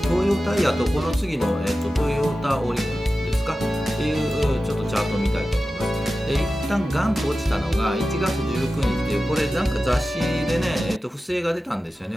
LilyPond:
<<
  \new Staff \with { instrumentName = "Lead electric guitar" } { \time 4/4 \key a \mixolydian \tempo 4 = 109 gis'2 r2 | r4 a'4 cis''4. e''8 | r4 a'4 cis''4. e''8 | r4 e'4 g'4. b'8 |
cis''2 d''4 r4 | }
  \new Staff \with { instrumentName = "Upright piano" } { \time 4/4 \key a \mixolydian <b d' e' gis' d''>4.~ <b d' e' gis' d''>16 r8. <b d' e' gis' b'>4 <a cis' e' g' a'>8~ | <a cis' e' g' a'>4~ <a cis' e' g' a'>16 r4 r16 <a cis' e' g' a'>4. | <a cis' e' g' b'>4.~ <a cis' e' g' b'>16 r8. <a cis' e' g' b'>4 <g cis' e' g' cis''>8~ | <g cis' e' g' cis''>4~ <g cis' e' g' cis''>16 r4 r16 <g cis' e' g' cis''>4. |
<d b fis' b' cis''>4.~ <d b fis' b' cis''>16 r8. <b cis' d' fis' cis''>4. | }
  \new Staff \with { instrumentName = "Upright piano" } { \clef bass \time 4/4 \key a \mixolydian e4. r2 a,8~ | a,4 r2 r8 a,8~ | a,4 r2 r8 cis8~ | cis4 r2. |
b,4. r2 r8 | }
  \new Staff \with { instrumentName = "Steel-string acoustic guitar" } { \time 4/4 \key a \mixolydian <e b d' gis'>8. <b d' gis'>8 <b d' gis'>4~ <b d' gis'>16 <e b d' gis'>8 <e b d' gis'>8 <g a cis' a'>8 | <a, e g a cis' a'>8. <g a cis' a'>8 <g a cis' a'>4~ <g a cis' a'>16 <g a cis' a'>8 <g a cis' a'>8 <g a cis' a'>8 | <a, e g a cis' a'>8. <g a cis' a'>8 <g a cis' a'>4~ <g a cis' a'>16 <g a cis' a'>8 <g a cis' a'>8 <e cis' e' g'>8 | <cis e cis' e' g'>8. <cis' e' g'>8 <cis' e' g'>4~ <cis' e' g'>16 <e cis' e' g'>8 <e cis' e' g'>8 <e cis' e' g'>8 |
<b, fis cis' d' fis'>8. <cis' d' fis'>8 <cis' d' fis'>4~ <cis' d' fis'>16 <fis cis' d' fis'>8 <fis cis' d' fis'>8 <fis cis' d' fis'>8 | }
  \new Staff \with { instrumentName = "Fingered electric bass" } { \clef bass \time 4/4 \key a \mixolydian e,8 e,8 e,8 e,8. r16 e,8 e,8 a,,8~ | a,,8 a,,8 a,,8 a,,8. r16 a,,8 a,,8 g,,8 | a,,8 a,,8 a,,8 a,,8. r16 a,,8 a,,8 cis,8~ | cis,8 cis,8 cis,8 cis,8. r16 cis,8 cis,8 a,,8 |
b,,8 b,,8 b,,8 b,,8. r16 b,,8 b,,8 a,,8 | }
  \new DrumStaff \with { instrumentName = "Drums" } \drummode { \time 4/4 <hh bd>8 hh8 <hc hh sn>8 <hh bd>16 sn16 <hh bd>8 hh8 <hc hh sn>8 <hho bd>8 | hh8 hh8 <hc hh sn>8 <hh bd>8 <hh bd>8 hh16 hh16 <hc hh sn>8 hho8 | <hh bd>8 hh8 <hc hh sn>8 <hh bd>8 <hh bd>8 hh16 hh16 <hc hh sn>8 <hho bd>8 | hh8 hh8 <hc hh sn>16 hh16 <hh bd>8 <hh bd>8 hh8 <hc hh sn>8 hho8 |
<hh bd>8 hh8 <hc hh sn>16 hh16 <hh bd>8 <bd sn>8 sn8 sn16 sn16 sn16 sn16 | }
>>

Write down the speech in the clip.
東洋タイヤとこの次の、えーと、トヨタ織物ですか？っていうちょっとチャートを見たいと思います。で、一旦ガンと落ちたのが1月19日で、これなんか雑誌でね、えっ、と、不正が出たんですよね。